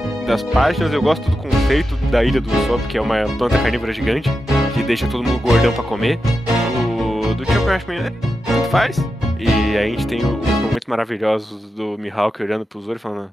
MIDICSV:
0, 0, Header, 1, 11, 480
1, 0, Start_track
1, 0, Key_signature, 4, "minor"
1, 0, Tempo, 497100
1, 1469, Time_signature, 4, 2, 24, 8
1, 10384, End_track
2, 0, Start_track
2, 0, Title_t, "Trumpet section"
2, 0, Program_c, 0, 61
2, 0, Note_on_c, 0, 75, 78
2, 1186, Note_off_c, 0, 75, 0
2, 1468, Note_on_c, 0, 73, 67
2, 1635, Note_off_c, 0, 73, 0
2, 2424, Note_on_c, 0, 73, 75
2, 2593, Note_off_c, 0, 73, 0
2, 3378, Note_on_c, 0, 73, 71
2, 3549, Note_off_c, 0, 73, 0
2, 4346, Note_on_c, 0, 73, 85
2, 4514, Note_off_c, 0, 73, 0
2, 5307, Note_on_c, 0, 73, 94
2, 5475, Note_off_c, 0, 73, 0
2, 6271, Note_on_c, 0, 73, 87
2, 6437, Note_off_c, 0, 73, 0
2, 7217, Note_on_c, 0, 73, 83
2, 7388, Note_off_c, 0, 73, 0
2, 8179, Note_on_c, 0, 73, 75
2, 8349, Note_off_c, 0, 73, 0
2, 9143, Note_on_c, 0, 73, 78
2, 10384, Note_off_c, 0, 73, 0
2, 10384, End_track
3, 0, Start_track
3, 0, Title_t, "Violin section"
3, 0, Program_c, 1, 48
3, 0, Note_on_c, 1, 75, 88
3, 1235, Note_off_c, 1, 75, 0
3, 1479, Note_on_c, 1, 76, 71
3, 1697, Note_off_c, 1, 76, 0
3, 1961, Note_on_c, 1, 68, 67
3, 2038, Note_off_c, 1, 68, 0
3, 2205, Note_on_c, 1, 73, 65
3, 2282, Note_off_c, 1, 73, 0
3, 2427, Note_on_c, 1, 76, 77
3, 2651, Note_off_c, 1, 76, 0
3, 2681, Note_on_c, 1, 73, 66
3, 2758, Note_off_c, 1, 73, 0
3, 2911, Note_on_c, 1, 68, 64
3, 2989, Note_off_c, 1, 68, 0
3, 3154, Note_on_c, 1, 73, 77
3, 3232, Note_off_c, 1, 73, 0
3, 3394, Note_on_c, 1, 76, 84
3, 3615, Note_off_c, 1, 76, 0
3, 3873, Note_on_c, 1, 68, 74
3, 3950, Note_off_c, 1, 68, 0
3, 4105, Note_on_c, 1, 73, 76
3, 4182, Note_off_c, 1, 73, 0
3, 4347, Note_on_c, 1, 76, 92
3, 4571, Note_off_c, 1, 76, 0
3, 4595, Note_on_c, 1, 73, 69
3, 4672, Note_off_c, 1, 73, 0
3, 4838, Note_on_c, 1, 68, 83
3, 4915, Note_off_c, 1, 68, 0
3, 5082, Note_on_c, 1, 73, 99
3, 5160, Note_off_c, 1, 73, 0
3, 5316, Note_on_c, 1, 77, 120
3, 5535, Note_off_c, 1, 77, 0
3, 5799, Note_on_c, 1, 70, 68
3, 5877, Note_off_c, 1, 70, 0
3, 6043, Note_on_c, 1, 73, 100
3, 6120, Note_off_c, 1, 73, 0
3, 6277, Note_on_c, 1, 77, 122
3, 6496, Note_off_c, 1, 77, 0
3, 6512, Note_on_c, 1, 73, 80
3, 6589, Note_off_c, 1, 73, 0
3, 6746, Note_on_c, 1, 70, 80
3, 6823, Note_off_c, 1, 70, 0
3, 6977, Note_on_c, 1, 73, 90
3, 7054, Note_off_c, 1, 73, 0
3, 7222, Note_on_c, 1, 77, 95
3, 7447, Note_off_c, 1, 77, 0
3, 7706, Note_on_c, 1, 70, 65
3, 7783, Note_off_c, 1, 70, 0
3, 7946, Note_on_c, 1, 73, 75
3, 8023, Note_off_c, 1, 73, 0
3, 8197, Note_on_c, 1, 77, 87
3, 8416, Note_off_c, 1, 77, 0
3, 8441, Note_on_c, 1, 73, 68
3, 8519, Note_off_c, 1, 73, 0
3, 8674, Note_on_c, 1, 70, 54
3, 8751, Note_off_c, 1, 70, 0
3, 8902, Note_on_c, 1, 73, 69
3, 8979, Note_off_c, 1, 73, 0
3, 9151, Note_on_c, 1, 76, 84
3, 9372, Note_off_c, 1, 76, 0
3, 9619, Note_on_c, 1, 68, 67
3, 9697, Note_off_c, 1, 68, 0
3, 9854, Note_on_c, 1, 73, 83
3, 9931, Note_off_c, 1, 73, 0
3, 10096, Note_on_c, 1, 76, 93
3, 10324, Note_off_c, 1, 76, 0
3, 10340, Note_on_c, 1, 73, 76
3, 10384, Note_off_c, 1, 73, 0
3, 10384, End_track
4, 0, Start_track
4, 0, Title_t, "Violin section"
4, 0, Program_c, 2, 48
4, 28, Note_on_c, 2, 68, 56
4, 105, Note_off_c, 2, 68, 0
4, 268, Note_on_c, 2, 71, 54
4, 345, Note_off_c, 2, 71, 0
4, 507, Note_on_c, 2, 71, 81
4, 731, Note_off_c, 2, 71, 0
4, 745, Note_on_c, 2, 71, 55
4, 822, Note_off_c, 2, 71, 0
4, 982, Note_on_c, 2, 68, 50
4, 1059, Note_off_c, 2, 68, 0
4, 1224, Note_on_c, 2, 71, 69
4, 1301, Note_off_c, 2, 71, 0
4, 1462, Note_on_c, 2, 68, 86
4, 1688, Note_off_c, 2, 68, 0
4, 1945, Note_on_c, 2, 61, 61
4, 2022, Note_off_c, 2, 61, 0
4, 2177, Note_on_c, 2, 64, 59
4, 2254, Note_off_c, 2, 64, 0
4, 2421, Note_on_c, 2, 68, 88
4, 2648, Note_off_c, 2, 68, 0
4, 2672, Note_on_c, 2, 64, 68
4, 2749, Note_off_c, 2, 64, 0
4, 2917, Note_on_c, 2, 61, 66
4, 2994, Note_off_c, 2, 61, 0
4, 3153, Note_on_c, 2, 64, 76
4, 3230, Note_off_c, 2, 64, 0
4, 3392, Note_on_c, 2, 68, 97
4, 3614, Note_off_c, 2, 68, 0
4, 3868, Note_on_c, 2, 61, 82
4, 3945, Note_off_c, 2, 61, 0
4, 4107, Note_on_c, 2, 64, 69
4, 4184, Note_off_c, 2, 64, 0
4, 4347, Note_on_c, 2, 68, 96
4, 4571, Note_off_c, 2, 68, 0
4, 4596, Note_on_c, 2, 64, 76
4, 4673, Note_off_c, 2, 64, 0
4, 4835, Note_on_c, 2, 61, 71
4, 4912, Note_off_c, 2, 61, 0
4, 5064, Note_on_c, 2, 64, 94
4, 5142, Note_off_c, 2, 64, 0
4, 5301, Note_on_c, 2, 70, 118
4, 5528, Note_off_c, 2, 70, 0
4, 5793, Note_on_c, 2, 61, 88
4, 5870, Note_off_c, 2, 61, 0
4, 6025, Note_on_c, 2, 65, 74
4, 6103, Note_off_c, 2, 65, 0
4, 6261, Note_on_c, 2, 70, 122
4, 6487, Note_off_c, 2, 70, 0
4, 6515, Note_on_c, 2, 65, 77
4, 6592, Note_off_c, 2, 65, 0
4, 6747, Note_on_c, 2, 61, 73
4, 6824, Note_off_c, 2, 61, 0
4, 6986, Note_on_c, 2, 65, 80
4, 7063, Note_off_c, 2, 65, 0
4, 7216, Note_on_c, 2, 70, 107
4, 7444, Note_off_c, 2, 70, 0
4, 7689, Note_on_c, 2, 61, 64
4, 7766, Note_off_c, 2, 61, 0
4, 7941, Note_on_c, 2, 65, 55
4, 8018, Note_off_c, 2, 65, 0
4, 8174, Note_on_c, 2, 70, 90
4, 8403, Note_off_c, 2, 70, 0
4, 8411, Note_on_c, 2, 65, 58
4, 8488, Note_off_c, 2, 65, 0
4, 8653, Note_on_c, 2, 61, 63
4, 8731, Note_off_c, 2, 61, 0
4, 8900, Note_on_c, 2, 65, 68
4, 8977, Note_off_c, 2, 65, 0
4, 9145, Note_on_c, 2, 68, 105
4, 9369, Note_off_c, 2, 68, 0
4, 9621, Note_on_c, 2, 61, 67
4, 9698, Note_off_c, 2, 61, 0
4, 9863, Note_on_c, 2, 64, 68
4, 9940, Note_off_c, 2, 64, 0
4, 10113, Note_on_c, 2, 68, 87
4, 10333, Note_off_c, 2, 68, 0
4, 10346, Note_on_c, 2, 64, 74
4, 10384, Note_off_c, 2, 64, 0
4, 10384, End_track
5, 0, Start_track
5, 0, Title_t, "French horn section"
5, 0, Program_c, 3, 60
5, 0, Note_on_c, 3, 59, 72
5, 0, Note_on_c, 3, 71, 87
5, 1187, Note_off_c, 3, 71, 0
5, 1189, Note_off_c, 3, 59, 0
5, 1451, Note_on_c, 3, 61, 74
5, 1455, Note_on_c, 3, 68, 69
5, 1624, Note_off_c, 3, 61, 0
5, 1627, Note_off_c, 3, 68, 0
5, 2417, Note_on_c, 3, 68, 77
5, 2423, Note_on_c, 3, 61, 74
5, 2589, Note_off_c, 3, 68, 0
5, 2592, Note_off_c, 3, 61, 0
5, 3370, Note_on_c, 3, 61, 75
5, 3370, Note_on_c, 3, 68, 72
5, 3544, Note_off_c, 3, 61, 0
5, 3544, Note_off_c, 3, 68, 0
5, 4332, Note_on_c, 3, 68, 90
5, 4334, Note_on_c, 3, 61, 81
5, 4505, Note_off_c, 3, 68, 0
5, 4506, Note_off_c, 3, 61, 0
5, 5298, Note_on_c, 3, 61, 100
5, 5301, Note_on_c, 3, 65, 97
5, 5469, Note_off_c, 3, 61, 0
5, 5471, Note_off_c, 3, 65, 0
5, 6261, Note_on_c, 3, 61, 96
5, 6264, Note_on_c, 3, 65, 104
5, 6431, Note_off_c, 3, 61, 0
5, 6433, Note_off_c, 3, 65, 0
5, 7231, Note_on_c, 3, 61, 77
5, 7238, Note_on_c, 3, 65, 87
5, 7397, Note_off_c, 3, 61, 0
5, 7402, Note_off_c, 3, 65, 0
5, 8189, Note_on_c, 3, 65, 71
5, 8190, Note_on_c, 3, 61, 69
5, 8355, Note_off_c, 3, 65, 0
5, 8356, Note_off_c, 3, 61, 0
5, 9154, Note_on_c, 3, 61, 81
5, 9158, Note_on_c, 3, 64, 73
5, 10384, Note_off_c, 3, 61, 0
5, 10384, Note_off_c, 3, 64, 0
5, 10384, End_track
6, 0, Start_track
6, 0, Title_t, "Viola section"
6, 0, Program_c, 4, 48
6, 35, Note_on_c, 4, 59, 56
6, 113, Note_off_c, 4, 59, 0
6, 267, Note_on_c, 4, 59, 51
6, 344, Note_off_c, 4, 59, 0
6, 498, Note_on_c, 4, 59, 84
6, 726, Note_off_c, 4, 59, 0
6, 749, Note_on_c, 4, 59, 64
6, 826, Note_off_c, 4, 59, 0
6, 987, Note_on_c, 4, 59, 59
6, 1064, Note_off_c, 4, 59, 0
6, 1229, Note_on_c, 4, 59, 57
6, 1306, Note_off_c, 4, 59, 0
6, 1473, Note_on_c, 4, 61, 82
6, 1694, Note_off_c, 4, 61, 0
6, 1953, Note_on_c, 4, 61, 62
6, 2030, Note_off_c, 4, 61, 0
6, 2192, Note_on_c, 4, 61, 59
6, 2270, Note_off_c, 4, 61, 0
6, 2437, Note_on_c, 4, 61, 83
6, 2656, Note_off_c, 4, 61, 0
6, 2672, Note_on_c, 4, 61, 80
6, 2749, Note_off_c, 4, 61, 0
6, 2913, Note_on_c, 4, 61, 73
6, 2990, Note_off_c, 4, 61, 0
6, 3143, Note_on_c, 4, 61, 66
6, 3220, Note_off_c, 4, 61, 0
6, 3390, Note_on_c, 4, 61, 81
6, 3613, Note_off_c, 4, 61, 0
6, 3868, Note_on_c, 4, 61, 64
6, 3945, Note_off_c, 4, 61, 0
6, 4105, Note_on_c, 4, 61, 83
6, 4183, Note_off_c, 4, 61, 0
6, 4348, Note_on_c, 4, 61, 101
6, 4571, Note_off_c, 4, 61, 0
6, 4596, Note_on_c, 4, 61, 94
6, 4674, Note_off_c, 4, 61, 0
6, 4836, Note_on_c, 4, 61, 86
6, 4913, Note_off_c, 4, 61, 0
6, 5069, Note_on_c, 4, 61, 88
6, 5146, Note_off_c, 4, 61, 0
6, 5310, Note_on_c, 4, 61, 106
6, 5532, Note_off_c, 4, 61, 0
6, 5789, Note_on_c, 4, 61, 85
6, 5866, Note_off_c, 4, 61, 0
6, 6026, Note_on_c, 4, 61, 99
6, 6103, Note_off_c, 4, 61, 0
6, 6269, Note_on_c, 4, 61, 116
6, 6492, Note_off_c, 4, 61, 0
6, 6508, Note_on_c, 4, 61, 111
6, 6585, Note_off_c, 4, 61, 0
6, 6744, Note_on_c, 4, 61, 81
6, 6821, Note_off_c, 4, 61, 0
6, 6983, Note_on_c, 4, 61, 89
6, 7060, Note_off_c, 4, 61, 0
6, 7222, Note_on_c, 4, 61, 90
6, 7448, Note_off_c, 4, 61, 0
6, 7705, Note_on_c, 4, 61, 75
6, 7782, Note_off_c, 4, 61, 0
6, 7947, Note_on_c, 4, 61, 65
6, 8024, Note_off_c, 4, 61, 0
6, 8175, Note_on_c, 4, 61, 85
6, 8404, Note_off_c, 4, 61, 0
6, 8425, Note_on_c, 4, 61, 77
6, 8502, Note_off_c, 4, 61, 0
6, 8670, Note_on_c, 4, 61, 55
6, 8747, Note_off_c, 4, 61, 0
6, 8902, Note_on_c, 4, 61, 72
6, 8979, Note_off_c, 4, 61, 0
6, 9141, Note_on_c, 4, 61, 87
6, 9367, Note_off_c, 4, 61, 0
6, 9614, Note_on_c, 4, 61, 73
6, 9692, Note_off_c, 4, 61, 0
6, 9865, Note_on_c, 4, 61, 70
6, 9942, Note_off_c, 4, 61, 0
6, 10088, Note_on_c, 4, 61, 85
6, 10317, Note_off_c, 4, 61, 0
6, 10328, Note_on_c, 4, 61, 83
6, 10384, Note_off_c, 4, 61, 0
6, 10384, End_track
7, 0, Start_track
7, 0, Title_t, "Trombone section"
7, 0, Program_c, 5, 61
7, 0, Note_on_c, 5, 44, 92
7, 0, Note_on_c, 5, 56, 86
7, 1187, Note_off_c, 5, 56, 0
7, 1189, Note_off_c, 5, 44, 0
7, 1463, Note_on_c, 5, 44, 68
7, 1465, Note_on_c, 5, 52, 76
7, 1633, Note_off_c, 5, 44, 0
7, 1633, Note_off_c, 5, 52, 0
7, 2431, Note_on_c, 5, 52, 76
7, 2432, Note_on_c, 5, 44, 80
7, 2598, Note_off_c, 5, 44, 0
7, 2598, Note_off_c, 5, 52, 0
7, 3380, Note_on_c, 5, 52, 77
7, 3386, Note_on_c, 5, 44, 78
7, 3550, Note_off_c, 5, 52, 0
7, 3554, Note_off_c, 5, 44, 0
7, 4336, Note_on_c, 5, 52, 94
7, 4337, Note_on_c, 5, 44, 96
7, 4507, Note_off_c, 5, 52, 0
7, 4508, Note_off_c, 5, 44, 0
7, 5304, Note_on_c, 5, 46, 102
7, 5309, Note_on_c, 5, 53, 106
7, 5473, Note_off_c, 5, 46, 0
7, 5476, Note_off_c, 5, 53, 0
7, 6270, Note_on_c, 5, 46, 104
7, 6276, Note_on_c, 5, 53, 113
7, 6436, Note_off_c, 5, 46, 0
7, 6441, Note_off_c, 5, 53, 0
7, 7233, Note_on_c, 5, 46, 84
7, 7233, Note_on_c, 5, 53, 89
7, 7398, Note_off_c, 5, 46, 0
7, 7399, Note_off_c, 5, 53, 0
7, 8178, Note_on_c, 5, 46, 81
7, 8179, Note_on_c, 5, 53, 87
7, 8349, Note_off_c, 5, 46, 0
7, 8349, Note_off_c, 5, 53, 0
7, 9156, Note_on_c, 5, 44, 86
7, 9158, Note_on_c, 5, 56, 82
7, 10384, Note_off_c, 5, 44, 0
7, 10384, Note_off_c, 5, 56, 0
7, 10384, End_track
8, 0, Start_track
8, 0, Title_t, "Cello section"
8, 0, Program_c, 6, 48
8, 37, Note_on_c, 6, 44, 56
8, 114, Note_off_c, 6, 44, 0
8, 280, Note_on_c, 6, 44, 62
8, 357, Note_off_c, 6, 44, 0
8, 520, Note_on_c, 6, 44, 70
8, 598, Note_off_c, 6, 44, 0
8, 757, Note_on_c, 6, 44, 54
8, 834, Note_off_c, 6, 44, 0
8, 990, Note_on_c, 6, 44, 52
8, 1067, Note_off_c, 6, 44, 0
8, 1235, Note_on_c, 6, 44, 50
8, 1312, Note_off_c, 6, 44, 0
8, 1470, Note_on_c, 6, 49, 86
8, 1547, Note_off_c, 6, 49, 0
8, 1957, Note_on_c, 6, 49, 67
8, 2034, Note_off_c, 6, 49, 0
8, 2196, Note_on_c, 6, 49, 69
8, 2273, Note_off_c, 6, 49, 0
8, 2439, Note_on_c, 6, 49, 92
8, 2516, Note_off_c, 6, 49, 0
8, 2674, Note_on_c, 6, 49, 55
8, 2752, Note_off_c, 6, 49, 0
8, 2917, Note_on_c, 6, 49, 54
8, 2994, Note_off_c, 6, 49, 0
8, 3152, Note_on_c, 6, 49, 57
8, 3230, Note_off_c, 6, 49, 0
8, 3389, Note_on_c, 6, 49, 89
8, 3466, Note_off_c, 6, 49, 0
8, 3866, Note_on_c, 6, 49, 68
8, 3943, Note_off_c, 6, 49, 0
8, 4104, Note_on_c, 6, 49, 82
8, 4182, Note_off_c, 6, 49, 0
8, 4344, Note_on_c, 6, 49, 93
8, 4422, Note_off_c, 6, 49, 0
8, 4589, Note_on_c, 6, 49, 67
8, 4666, Note_off_c, 6, 49, 0
8, 4833, Note_on_c, 6, 49, 62
8, 4910, Note_off_c, 6, 49, 0
8, 5068, Note_on_c, 6, 49, 80
8, 5145, Note_off_c, 6, 49, 0
8, 5303, Note_on_c, 6, 46, 116
8, 5381, Note_off_c, 6, 46, 0
8, 5786, Note_on_c, 6, 46, 92
8, 5863, Note_off_c, 6, 46, 0
8, 6029, Note_on_c, 6, 46, 94
8, 6106, Note_off_c, 6, 46, 0
8, 6266, Note_on_c, 6, 46, 107
8, 6343, Note_off_c, 6, 46, 0
8, 6503, Note_on_c, 6, 46, 82
8, 6580, Note_off_c, 6, 46, 0
8, 6753, Note_on_c, 6, 46, 76
8, 6830, Note_off_c, 6, 46, 0
8, 6995, Note_on_c, 6, 46, 70
8, 7072, Note_off_c, 6, 46, 0
8, 7231, Note_on_c, 6, 46, 92
8, 7308, Note_off_c, 6, 46, 0
8, 7710, Note_on_c, 6, 46, 69
8, 7787, Note_off_c, 6, 46, 0
8, 7945, Note_on_c, 6, 46, 72
8, 8022, Note_off_c, 6, 46, 0
8, 8182, Note_on_c, 6, 46, 85
8, 8259, Note_off_c, 6, 46, 0
8, 8420, Note_on_c, 6, 46, 55
8, 8497, Note_off_c, 6, 46, 0
8, 8662, Note_on_c, 6, 46, 54
8, 8739, Note_off_c, 6, 46, 0
8, 8902, Note_on_c, 6, 46, 56
8, 8979, Note_off_c, 6, 46, 0
8, 9140, Note_on_c, 6, 49, 85
8, 9217, Note_off_c, 6, 49, 0
8, 9629, Note_on_c, 6, 49, 66
8, 9707, Note_off_c, 6, 49, 0
8, 9868, Note_on_c, 6, 49, 75
8, 9946, Note_off_c, 6, 49, 0
8, 10105, Note_on_c, 6, 49, 94
8, 10182, Note_off_c, 6, 49, 0
8, 10342, Note_on_c, 6, 49, 71
8, 10384, Note_off_c, 6, 49, 0
8, 10384, End_track
9, 0, Start_track
9, 0, Title_t, "Double bass section"
9, 0, Program_c, 7, 48
9, 27, Note_on_c, 7, 32, 61
9, 105, Note_off_c, 7, 32, 0
9, 264, Note_on_c, 7, 32, 57
9, 341, Note_off_c, 7, 32, 0
9, 513, Note_on_c, 7, 32, 81
9, 590, Note_off_c, 7, 32, 0
9, 755, Note_on_c, 7, 32, 63
9, 832, Note_off_c, 7, 32, 0
9, 992, Note_on_c, 7, 32, 51
9, 1069, Note_off_c, 7, 32, 0
9, 1228, Note_on_c, 7, 32, 58
9, 1305, Note_off_c, 7, 32, 0
9, 1470, Note_on_c, 7, 37, 78
9, 1547, Note_off_c, 7, 37, 0
9, 1950, Note_on_c, 7, 37, 61
9, 2027, Note_off_c, 7, 37, 0
9, 2191, Note_on_c, 7, 37, 59
9, 2268, Note_off_c, 7, 37, 0
9, 2428, Note_on_c, 7, 37, 97
9, 2505, Note_off_c, 7, 37, 0
9, 2668, Note_on_c, 7, 37, 65
9, 2745, Note_off_c, 7, 37, 0
9, 2908, Note_on_c, 7, 37, 54
9, 2985, Note_off_c, 7, 37, 0
9, 3147, Note_on_c, 7, 37, 70
9, 3224, Note_off_c, 7, 37, 0
9, 3387, Note_on_c, 7, 37, 92
9, 3465, Note_off_c, 7, 37, 0
9, 3871, Note_on_c, 7, 37, 62
9, 3948, Note_off_c, 7, 37, 0
9, 4111, Note_on_c, 7, 37, 66
9, 4188, Note_off_c, 7, 37, 0
9, 4347, Note_on_c, 7, 37, 99
9, 4425, Note_off_c, 7, 37, 0
9, 4583, Note_on_c, 7, 37, 71
9, 4661, Note_off_c, 7, 37, 0
9, 4826, Note_on_c, 7, 37, 77
9, 4904, Note_off_c, 7, 37, 0
9, 5068, Note_on_c, 7, 37, 82
9, 5145, Note_off_c, 7, 37, 0
9, 5304, Note_on_c, 7, 34, 115
9, 5381, Note_off_c, 7, 34, 0
9, 5784, Note_on_c, 7, 34, 79
9, 5861, Note_off_c, 7, 34, 0
9, 6029, Note_on_c, 7, 34, 97
9, 6106, Note_off_c, 7, 34, 0
9, 6271, Note_on_c, 7, 34, 114
9, 6348, Note_off_c, 7, 34, 0
9, 6514, Note_on_c, 7, 34, 90
9, 6591, Note_off_c, 7, 34, 0
9, 6755, Note_on_c, 7, 34, 82
9, 6832, Note_off_c, 7, 34, 0
9, 6991, Note_on_c, 7, 34, 81
9, 7069, Note_off_c, 7, 34, 0
9, 7227, Note_on_c, 7, 34, 103
9, 7304, Note_off_c, 7, 34, 0
9, 7705, Note_on_c, 7, 34, 67
9, 7782, Note_off_c, 7, 34, 0
9, 7946, Note_on_c, 7, 34, 68
9, 8023, Note_off_c, 7, 34, 0
9, 8183, Note_on_c, 7, 34, 85
9, 8260, Note_off_c, 7, 34, 0
9, 8418, Note_on_c, 7, 34, 59
9, 8495, Note_off_c, 7, 34, 0
9, 8660, Note_on_c, 7, 34, 61
9, 8738, Note_off_c, 7, 34, 0
9, 8896, Note_on_c, 7, 34, 68
9, 8973, Note_off_c, 7, 34, 0
9, 9148, Note_on_c, 7, 37, 85
9, 9225, Note_off_c, 7, 37, 0
9, 9629, Note_on_c, 7, 37, 64
9, 9707, Note_off_c, 7, 37, 0
9, 9867, Note_on_c, 7, 37, 72
9, 9945, Note_off_c, 7, 37, 0
9, 10098, Note_on_c, 7, 37, 112
9, 10176, Note_off_c, 7, 37, 0
9, 10347, Note_on_c, 7, 37, 72
9, 10384, Note_off_c, 7, 37, 0
9, 10384, End_track
10, 0, Start_track
10, 0, Title_t, "Taiko and cinematic ensemble drums"
10, 516, Note_on_c, 9, 41, 80
10, 613, Note_off_c, 9, 41, 0
10, 753, Note_on_c, 9, 48, 76
10, 850, Note_off_c, 9, 48, 0
10, 994, Note_on_c, 9, 48, 86
10, 1090, Note_off_c, 9, 48, 0
10, 1233, Note_on_c, 9, 43, 88
10, 1330, Note_off_c, 9, 43, 0
10, 1474, Note_on_c, 9, 41, 110
10, 1570, Note_off_c, 9, 41, 0
10, 2193, Note_on_c, 9, 47, 55
10, 2289, Note_off_c, 9, 47, 0
10, 2674, Note_on_c, 9, 47, 53
10, 2771, Note_off_c, 9, 47, 0
10, 3390, Note_on_c, 9, 41, 105
10, 3486, Note_off_c, 9, 41, 0
10, 4112, Note_on_c, 9, 47, 62
10, 4209, Note_off_c, 9, 47, 0
10, 4593, Note_on_c, 9, 47, 55
10, 4690, Note_off_c, 9, 47, 0
10, 5070, Note_on_c, 9, 37, 48
10, 5167, Note_off_c, 9, 37, 0
10, 5314, Note_on_c, 9, 41, 117
10, 5411, Note_off_c, 9, 41, 0
10, 5554, Note_on_c, 9, 37, 44
10, 5651, Note_off_c, 9, 37, 0
10, 6029, Note_on_c, 9, 47, 63
10, 6125, Note_off_c, 9, 47, 0
10, 6513, Note_on_c, 9, 47, 57
10, 6609, Note_off_c, 9, 47, 0
10, 6993, Note_on_c, 9, 37, 49
10, 7089, Note_off_c, 9, 37, 0
10, 7230, Note_on_c, 9, 41, 116
10, 7327, Note_off_c, 9, 41, 0
10, 7948, Note_on_c, 9, 47, 57
10, 8045, Note_off_c, 9, 47, 0
10, 8429, Note_on_c, 9, 47, 90
10, 8526, Note_off_c, 9, 47, 0
10, 8667, Note_on_c, 9, 47, 107
10, 8763, Note_off_c, 9, 47, 0
10, 8911, Note_on_c, 9, 43, 100
10, 9008, Note_off_c, 9, 43, 0
10, 9152, Note_on_c, 9, 41, 105
10, 9249, Note_off_c, 9, 41, 0
10, 9876, Note_on_c, 9, 47, 59
10, 9973, Note_off_c, 9, 47, 0
10, 10351, Note_on_c, 9, 47, 63
10, 10384, Note_off_c, 9, 47, 0
10, 10384, End_track
11, 0, Start_track
11, 0, Title_t, "Drums"
11, 1473, Note_on_c, 9, 35, 84
11, 1473, Note_on_c, 9, 49, 72
11, 1569, Note_off_c, 9, 35, 0
11, 1569, Note_off_c, 9, 49, 0
11, 10384, End_track
0, 0, End_of_file